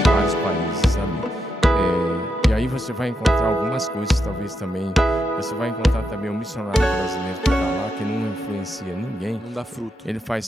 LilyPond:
<<
  \new Staff \with { instrumentName = "Ukulele" } { \time 4/4 \key e \mixolydian \tempo 4 = 69 <e' gis' b' e''>4 <e' b'>8 <e' b'>8 <e' gis' b' e''>4 <e' b'>8 r8 | <e' gis' b' e''>4 <e' b'>8 r8 <e' gis' b' e''>4 <e' b'>8 r8 | <cis' fis' a' cis''>16 r8 <cis' fis' a' cis''>2.~ <cis' fis' a' cis''>16 | }
  \new DrumStaff \with { instrumentName = "Drums" } \drummode { \time 4/4 bd4 bd4 bd4 bd4 | bd4 bd4 bd4 bd4 | <bd cymr>8. <bd cymr>16 r4 r4 r4 | }
>>